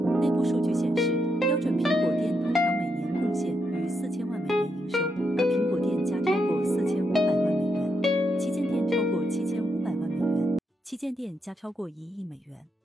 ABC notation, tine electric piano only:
X:1
M:4/4
L:1/16
Q:"Swing 16ths" 1/4=68
K:G#m
V:1 name="Tine electric piano"
[^E,A,^B,D=G^G]6 z [E,A,B,D=E^E]6 z [F,=B,C=EFG]2- | [F,B,CEFG]4- [F,B,CEFG] z2 [F,B,CEG]3 [F,A,B,CEG]4 [F,B,CEA]2 | [F,A,CDG]6 z [F,A,CDA]6 z [F,A,CDA]2 |]